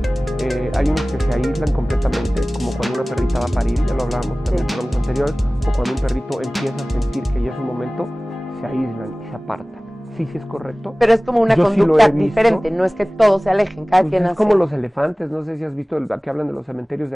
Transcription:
Already playing: G#3 F4
0.02 F1 D#3 G#3 C4 F4 C5, kick, closed hi-hat
0.07 G#4
0.16 closed hi-hat
0.27 G#4, closed hi-hat
0.37 G#1 D#3 G#3 C4 F4, closed hi-hat
0.42 G#4
0.50 C5, closed hi-hat
0.56 F1
0.74 C2, kick, closed hi-hat
0.83 D#3 G#3 C4 F4, closed hi-hat
0.88 G#4
0.97 A#4, snare, clap, closed hi-hat
1.08 closed hi-hat
1.18 F1 D#3 G#3 C4 F4 G#4, kick, closed hi-hat
1.23 G#4
1.32 closed hi-hat
1.44 G#1 A#4, closed hi-hat
1.55 F1, closed hi-hat
1.67 F1, kick, closed hi-hat
1.87 A#1 C#3 G#3 A#3 F4 G#4, kick, closed hi-hat
1.93 G#4
2.02 closed hi-hat
2.13 A#4, snare, clap, closed hi-hat
2.25 A#1, kick, closed hi-hat
2.37 G#4, closed hi-hat
2.42 closed hi-hat
2.48 closed hi-hat
2.54 closed hi-hat
2.60 open hi-hat
2.69 C#3 G#3 A#3 F4, closed hi-hat
2.74 G#4
2.83 snare, clap, closed hi-hat
2.94 G4, closed hi-hat
3.04 C#3 G#3 A#3 F4, closed hi-hat
3.09 G#4
3.18 A#1 F4, kick, closed hi-hat
3.30 closed hi-hat
3.35 closed hi-hat
3.41 F2, closed hi-hat
3.47 closed hi-hat
3.53 A#1, kick, closed hi-hat
3.61 closed hi-hat
3.68 closed hi-hat
3.74 F1 D#3 G#3 C4 F4, kick, closed hi-hat
3.79 G#4
3.88 closed hi-hat
4.00 closed hi-hat
4.08 D#3 G#3 C4 F4, closed hi-hat
4.13 G#4
4.23 closed hi-hat
4.46 F1, kick, closed hi-hat
4.55 D#3 G#3 C4 F4, closed hi-hat
4.60 G#4
4.69 snare, clap, closed hi-hat
4.81 closed hi-hat
4.90 F1 D#3 G#3 C4 F4, kick, closed hi-hat
4.95 G#4
5.04 closed hi-hat
5.16 closed hi-hat
5.27 closed hi-hat
5.39 F1, kick, closed hi-hat
5.60 C#3 G#3 A#3 F4, kick, closed hi-hat
5.65 G#4
5.74 closed hi-hat
5.85 snare, clap, closed hi-hat
5.97 kick, closed hi-hat
6.09 closed hi-hat
6.32 closed hi-hat
6.41 C#3 G#3 A#3 F4, closed hi-hat
6.46 G#4
6.55 snare, clap, closed hi-hat
6.67 closed hi-hat
6.76 C#3 G#3 A#3 F4, closed hi-hat
6.81 G#4
6.90 kick, closed hi-hat
7.02 closed hi-hat
7.13 closed hi-hat
7.25 kick, closed hi-hat
7.46 D#3 G#3 C4 F4
7.51 G#4
7.81 D#3 G#3 C4 F4
7.86 G#4
8.27 D#3 G#3 C4 F4
8.32 G#4
8.62 D#3 G#3 C4 F4
8.67 G#4
9.34 C#3 A#3
11.20 D#3 G#3 C4 F4

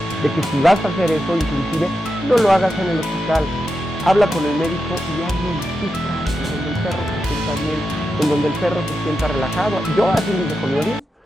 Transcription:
Already playing: A2 E3 A3 C#4 E4 A4 C#5
0.10 F#2 E3 A3 C#4 E4, ride
0.42 A2 E3 A3 C#4 E4 A4 B4, snare, ride
0.74 A1 A3 C#4 E4 C#5, ride
0.78 A4
1.08 A3 C#4 E4 A4, ride
1.40 A1 A2 E3 A3 C#4 E4 A4 C#5, kick, ride
1.73 A3 C#4 E4 A4, ride
2.05 A1 E3 A3 C#4 E4 E5, ride
2.36 A1 E3 A3 C#4 E4 A4 F#5, snare, ride
2.40 A2
2.70 A1 A3 C#4 E4 A4, ride
3.02 A1 A3 C#4 E4 A4 B4, ride
3.34 E1 E3 G#3 B3 E4, kick, ride
3.66 E1 G#3 B3 E4 C#5, ride
3.99 D2 E3 G#3 B3 E4, ride
4.30 E3 G#3 B3 E4 B4, snare, ride
4.63 E1 E3 G#3 B3 E4 C#5, ride
4.95 G#3 B3 E4 C#5, ride
5.27 E1 E3 G#3 B3 E4 B4, kick, ride
5.59 G#3 B3 E4 D5, ride
5.94 E1 E3 G#3 B3 E4 E5, ride
6.25 E1 E3 G#3 B3 E4 F#5, kick, snare
6.43 snare
6.58 E1 E3 G#3 B3 E4
6.75 mid tom
6.90 E1 G#3 B3 E4 A4, mid tom
7.08 floor tom
7.22 A1 A2 E3 A3 C#4 E4 B4, kick, crash
7.55 A1 A3 C#4 E4 C#5, ride
7.90 F#2 E3 A3 C#4 E4, ride
8.21 A2 E3 A3 C#4 E4 B4, snare, ride
8.53 A1 E3 A3 C#4 E4, ride
8.57 C#5
8.85 A3 C#4 E4, ride
9.18 A1 A2 E3 A3 C#4 E4 C#5, kick, ride
9.50 A3 C#4 E4, ride
9.83 A1 E3 A3 C#4 E4 E5, ride
10.16 A1 A2 E3 A3 C#4 E4 F#5, snare, ride
10.48 A1 E3 A3 C#4 E4, ride
10.75 G#4
10.80 A1 A3 C#4 E4, ride
10.85 A4

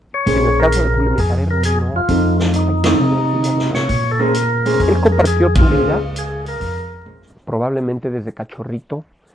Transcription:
0.14 C#5
0.26 A#1 A#3 C#4 G#4 C5, kick, open hi-hat
0.60 A#4
0.72 closed hi-hat
1.18 F2 G#4, kick, open hi-hat
1.51 A#4
1.63 G#4, closed hi-hat
1.93 F2 F4
2.08 F2 F3 C4 D#4 A4, kick, open hi-hat
2.39 snare
2.53 D#4, closed hi-hat
2.84 F3 C4 D#4 A4, snare, ride
2.98 C3
3.44 closed hi-hat
3.59 snare
3.74 C3 C#5, snare
3.89 A#2, kick, open hi-hat
4.11 A4
4.20 A#3 C#4 G#4 A#4 C5
4.34 closed hi-hat
4.66 A#3 C#4 G#4 C5, open hi-hat
4.80 F2 G#4, kick, open hi-hat
5.12 A#4
5.25 G#4, closed hi-hat
5.55 F4, kick, ride
5.69 C#2 A#3 C#4 G#4 C5
6.16 G#4, closed hi-hat
6.46 A#4, open hi-hat
6.60 F2, kick, open hi-hat
7.06 A#3 C#4 G#4 C5, mid tom
7.22 snare
7.36 F2, snare

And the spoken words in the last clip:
en el caso de Julio me dice, a ver, no, ¿cómo? que Ahí te lo dejo y ya me voy. Él compartió tu vida, probablemente desde cachorrito,